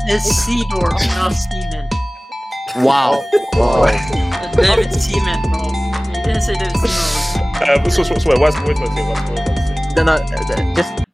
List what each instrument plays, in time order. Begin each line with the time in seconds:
Already playing: 808-style bass F1
0.00 closed hi-hat
0.10 synth bell A5, closed hi-hat
0.30 808-style bass D1, synth bell B5, kick, closed hi-hat
0.41 closed hi-hat
0.51 closed hi-hat
0.61 closed hi-hat
0.70 synth bell A5, closed hi-hat
0.76 closed hi-hat
0.81 808-style bass D1, kick, closed hi-hat
0.86 closed hi-hat
0.91 808-style bass D1, synth bell G5, kick, closed hi-hat
1.01 808-style bass D2, kick
1.11 synth bell F5, clap, closed hi-hat
1.21 closed hi-hat
1.31 808-style bass D1, kick, closed hi-hat
1.41 closed hi-hat
1.51 synth bell F5, closed hi-hat
1.61 closed hi-hat
1.71 closed hi-hat
1.91 synth bell B5, kick, snare
2.32 synth bell A5
2.52 synth bell G5
2.92 synth bell F5
3.12 synth bell F5
3.32 synth bell G5
3.52 808-style bass F1, string section C3 G3 A3 F4, flute F5, synth bell B5, kick, closed hi-hat, crash, impact
3.63 closed hi-hat
3.73 closed hi-hat
3.83 808-style bass G1, closed hi-hat
3.93 flute G5, synth bell A5, closed hi-hat
3.98 closed hi-hat
4.03 closed hi-hat
4.08 closed hi-hat
4.13 808-style bass F2, synth bell G5, kick, closed hi-hat
4.33 synth bell F5, flute A5, clap, closed hi-hat
4.43 closed hi-hat
4.53 808-style bass F1, flute G5, kick, closed hi-hat
4.63 kick, closed hi-hat
4.73 synth bell F5, flute F5, closed hi-hat
4.84 closed hi-hat
4.93 808-style bass F1, flute G5, kick, closed hi-hat
4.99 closed hi-hat
5.04 closed hi-hat
5.09 closed hi-hat
5.14 808-style bass F1, flute A5, synth bell B5, kick, closed hi-hat
5.24 closed hi-hat
5.34 closed hi-hat
5.44 808-style bass C2, kick, closed hi-hat
5.54 synth bell A5, closed hi-hat
5.59 closed hi-hat
5.64 closed hi-hat
5.69 closed hi-hat
5.74 synth bell G5, open hi-hat
5.94 clap, closed hi-hat
6.04 closed hi-hat
6.14 synth bell F5, closed hi-hat
6.24 808-style bass F1, kick, closed hi-hat
6.34 synth bell F5, kick, closed hi-hat
6.45 closed hi-hat
6.55 flute F5, synth bell A5, closed hi-hat
6.60 closed hi-hat
6.65 closed hi-hat
6.70 closed hi-hat
6.74 808-style bass D1, string section D3 F3, flute E5, synth bell B5, kick, closed hi-hat
6.85 closed hi-hat
6.95 closed hi-hat
7.05 closed hi-hat
7.15 flute F5, synth bell A5, closed hi-hat
7.20 closed hi-hat
7.25 closed hi-hat
7.30 closed hi-hat
7.35 808-style bass D1, synth bell G5, kick, closed hi-hat
7.55 synth bell F5, flute G5, clap, closed hi-hat
7.65 closed hi-hat
7.75 808-style bass D1, flute F5, kick, closed hi-hat
7.85 kick, closed hi-hat
7.95 flute E5, synth bell F5, closed hi-hat
8.06 closed hi-hat
8.16 808-style bass D1, flute F5, kick, closed hi-hat
8.21 closed hi-hat
8.26 closed hi-hat
8.31 closed hi-hat
8.36 808-style bass G1, string section G3 C4 G4, flute D5, synth bell B5, kick, closed hi-hat
8.46 closed hi-hat
8.56 808-style bass G2, clap, closed hi-hat
8.66 808-style bass G1, kick, closed hi-hat
8.76 synth bell A5, closed hi-hat
8.86 closed hi-hat
8.96 synth bell G5, open hi-hat
9.16 clap, closed hi-hat
9.26 closed hi-hat
9.36 synth bell F5, closed hi-hat
9.46 808-style bass G1, kick, closed hi-hat
9.56 synth bell F5, kick, closed hi-hat
9.67 closed hi-hat
9.77 synth bell G5, closed hi-hat
9.83 closed hi-hat
9.90 closed hi-hat
9.97 808-style bass F1, string section C3 G3 A3 F4, flute F5, synth bell B5, kick, closed hi-hat
10.07 closed hi-hat
10.17 closed hi-hat
10.27 808-style bass G1, closed hi-hat
10.37 flute G5, synth bell A5, closed hi-hat
10.42 closed hi-hat
10.47 closed hi-hat
10.52 closed hi-hat
10.57 808-style bass F2, synth bell G5, kick, closed hi-hat
10.77 synth bell F5, flute A5, clap, closed hi-hat
10.87 closed hi-hat
10.97 808-style bass F1, flute G5, kick, closed hi-hat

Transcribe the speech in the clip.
It's Seedorf, not Seaman. Wow. Oh, Uh, David Seaman, bro. He didn't say David Seaman was. Um, so, so, so wait, what's going about to say? What's going about to say? Then uh, th- just